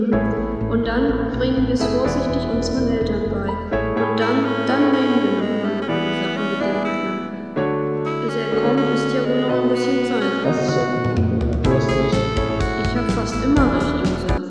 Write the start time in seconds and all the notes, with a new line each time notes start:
0.12 A1 A2 A3 E4 G#4 C#5
0.36 A1
0.61 A1
0.85 A1
1.09 A1
1.33 B1
1.57 A1
1.80 F#1 A3 E4 G#4 E5
2.04 E1 E3 B3 E4 G#4 D5
2.29 E1
2.53 E1
2.77 E1
3.01 E1
3.25 F#1
3.48 E1 B5
3.71 A1 A3 E4 G#4 C#5 E5
3.96 A2 A3 E4 G#4 C#5
4.21 E4
4.45 C#4
4.68 A3 E4 G#4 C#5
4.80 A3 E4 G#4 C#5
4.93 C#4
5.41 G#3
5.64 A3
5.82 C#4
5.88 E3 B3 E4 G#4 D5
6.37 C#4
6.60 B3 D4 E4 G#4 D5
6.72 B3 E4 G#4 D5
6.85 E4
7.56 D3 A3 D4 F#4 C#5
8.06 E4
8.29 C#4
8.52 A3 D4 F#4 A4
8.64 D3 A3 F#4 C#5
8.77 C#4
9.25 G#3
9.48 B2 A3 B3 D#4 F#4 D#5
9.74 B3
10.21 C#4
10.44 B3 D#4 F#4 D#5
10.56 B3 D#4 F#4 D#5
10.68 F#4, high tom
10.80 high tom
11.05 mid tom
11.17 mid tom
11.41 floor tom
11.53 floor tom
11.64 A1 A2 A3 E4 G#4 C5, kick, closed hi-hat
11.71 C#5
11.88 A1 G#4, closed hi-hat
12.12 A1 A4, snare, closed hi-hat
12.36 A1 A3 E4 G#4 C#5, kick, closed hi-hat
12.48 A3 E4 G#4 C#5
12.60 F#4, kick, closed hi-hat
12.84 A1, kick, closed hi-hat
12.95 E4
13.09 A1, snare, closed hi-hat
13.31 A1 E4, closed hi-hat
13.56 E1 E3 B3 D4 E4 G#4 D5, kick, closed hi-hat
13.80 E1, closed hi-hat
14.05 E1, snare, closed hi-hat
14.28 E1 B3 E4 G#4 D5, kick, closed hi-hat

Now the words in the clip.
Hm? Und dann bringen wir es vorsichtig unseren Eltern bei. Und dann, dann reden wir nochmal über die Sache mit dem Heiland. Bis er kommt, ist ja wohl noch ein bisschen Zeit. Das ist ja gut, Maria. Du hast recht. Ich habe fast immer recht, Josef.